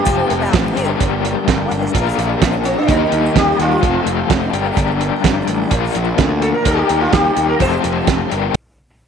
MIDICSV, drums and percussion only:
0, 0, Header, 1, 2, 480
1, 0, Start_track
1, 0, Tempo, 470958
1, 68, Time_signature, 4, 2, 24, 8
1, 8720, End_track
2, 0, Start_track
2, 0, Title_t, "Drums"
2, 64, Note_on_c, 9, 42, 75
2, 67, Note_on_c, 9, 36, 95
2, 166, Note_off_c, 9, 42, 0
2, 169, Note_off_c, 9, 36, 0
2, 307, Note_on_c, 9, 42, 71
2, 409, Note_off_c, 9, 42, 0
2, 542, Note_on_c, 9, 42, 97
2, 545, Note_on_c, 9, 36, 114
2, 550, Note_on_c, 9, 38, 107
2, 644, Note_off_c, 9, 42, 0
2, 647, Note_off_c, 9, 36, 0
2, 651, Note_off_c, 9, 38, 0
2, 784, Note_on_c, 9, 42, 69
2, 886, Note_off_c, 9, 42, 0
2, 1024, Note_on_c, 9, 42, 92
2, 1026, Note_on_c, 9, 36, 103
2, 1126, Note_off_c, 9, 42, 0
2, 1128, Note_off_c, 9, 36, 0
2, 1273, Note_on_c, 9, 42, 75
2, 1374, Note_off_c, 9, 42, 0
2, 1506, Note_on_c, 9, 36, 105
2, 1509, Note_on_c, 9, 42, 91
2, 1516, Note_on_c, 9, 38, 109
2, 1608, Note_off_c, 9, 36, 0
2, 1611, Note_off_c, 9, 42, 0
2, 1618, Note_off_c, 9, 38, 0
2, 1747, Note_on_c, 9, 42, 65
2, 1849, Note_off_c, 9, 42, 0
2, 1984, Note_on_c, 9, 36, 99
2, 1986, Note_on_c, 9, 42, 85
2, 2086, Note_off_c, 9, 36, 0
2, 2088, Note_off_c, 9, 42, 0
2, 2229, Note_on_c, 9, 42, 74
2, 2331, Note_off_c, 9, 42, 0
2, 2463, Note_on_c, 9, 42, 97
2, 2464, Note_on_c, 9, 36, 115
2, 2470, Note_on_c, 9, 38, 112
2, 2565, Note_off_c, 9, 42, 0
2, 2566, Note_off_c, 9, 36, 0
2, 2572, Note_off_c, 9, 38, 0
2, 2704, Note_on_c, 9, 42, 69
2, 2806, Note_off_c, 9, 42, 0
2, 2939, Note_on_c, 9, 42, 89
2, 2942, Note_on_c, 9, 36, 110
2, 3041, Note_off_c, 9, 42, 0
2, 3044, Note_off_c, 9, 36, 0
2, 3180, Note_on_c, 9, 42, 64
2, 3282, Note_off_c, 9, 42, 0
2, 3422, Note_on_c, 9, 36, 107
2, 3423, Note_on_c, 9, 42, 87
2, 3430, Note_on_c, 9, 38, 107
2, 3524, Note_off_c, 9, 36, 0
2, 3525, Note_off_c, 9, 42, 0
2, 3532, Note_off_c, 9, 38, 0
2, 3665, Note_on_c, 9, 42, 59
2, 3672, Note_on_c, 9, 38, 31
2, 3767, Note_off_c, 9, 42, 0
2, 3774, Note_off_c, 9, 38, 0
2, 3902, Note_on_c, 9, 36, 108
2, 3904, Note_on_c, 9, 42, 79
2, 4004, Note_off_c, 9, 36, 0
2, 4006, Note_off_c, 9, 42, 0
2, 4144, Note_on_c, 9, 42, 66
2, 4246, Note_off_c, 9, 42, 0
2, 4382, Note_on_c, 9, 36, 116
2, 4383, Note_on_c, 9, 42, 94
2, 4391, Note_on_c, 9, 38, 110
2, 4484, Note_off_c, 9, 36, 0
2, 4485, Note_off_c, 9, 42, 0
2, 4492, Note_off_c, 9, 38, 0
2, 4622, Note_on_c, 9, 42, 71
2, 4724, Note_off_c, 9, 42, 0
2, 4861, Note_on_c, 9, 36, 108
2, 4862, Note_on_c, 9, 42, 87
2, 4963, Note_off_c, 9, 36, 0
2, 4964, Note_off_c, 9, 42, 0
2, 5104, Note_on_c, 9, 42, 74
2, 5206, Note_off_c, 9, 42, 0
2, 5343, Note_on_c, 9, 36, 112
2, 5343, Note_on_c, 9, 42, 96
2, 5350, Note_on_c, 9, 38, 112
2, 5445, Note_off_c, 9, 36, 0
2, 5445, Note_off_c, 9, 42, 0
2, 5452, Note_off_c, 9, 38, 0
2, 5580, Note_on_c, 9, 42, 71
2, 5682, Note_off_c, 9, 42, 0
2, 5819, Note_on_c, 9, 42, 96
2, 5823, Note_on_c, 9, 36, 97
2, 5921, Note_off_c, 9, 42, 0
2, 5925, Note_off_c, 9, 36, 0
2, 6062, Note_on_c, 9, 42, 73
2, 6164, Note_off_c, 9, 42, 0
2, 6299, Note_on_c, 9, 42, 94
2, 6304, Note_on_c, 9, 36, 112
2, 6306, Note_on_c, 9, 38, 106
2, 6401, Note_off_c, 9, 42, 0
2, 6406, Note_off_c, 9, 36, 0
2, 6408, Note_off_c, 9, 38, 0
2, 6544, Note_on_c, 9, 42, 73
2, 6646, Note_off_c, 9, 42, 0
2, 6781, Note_on_c, 9, 42, 93
2, 6785, Note_on_c, 9, 36, 99
2, 6883, Note_off_c, 9, 42, 0
2, 6887, Note_off_c, 9, 36, 0
2, 7025, Note_on_c, 9, 42, 68
2, 7127, Note_off_c, 9, 42, 0
2, 7263, Note_on_c, 9, 42, 88
2, 7267, Note_on_c, 9, 36, 114
2, 7270, Note_on_c, 9, 38, 112
2, 7365, Note_off_c, 9, 42, 0
2, 7369, Note_off_c, 9, 36, 0
2, 7372, Note_off_c, 9, 38, 0
2, 7507, Note_on_c, 9, 42, 68
2, 7609, Note_off_c, 9, 42, 0
2, 7748, Note_on_c, 9, 42, 84
2, 7750, Note_on_c, 9, 36, 92
2, 7849, Note_off_c, 9, 42, 0
2, 7852, Note_off_c, 9, 36, 0
2, 7991, Note_on_c, 9, 42, 69
2, 8092, Note_off_c, 9, 42, 0
2, 8229, Note_on_c, 9, 42, 94
2, 8230, Note_on_c, 9, 36, 114
2, 8236, Note_on_c, 9, 38, 115
2, 8330, Note_off_c, 9, 42, 0
2, 8332, Note_off_c, 9, 36, 0
2, 8338, Note_off_c, 9, 38, 0
2, 8475, Note_on_c, 9, 42, 67
2, 8576, Note_off_c, 9, 42, 0
2, 8720, End_track
0, 0, End_of_file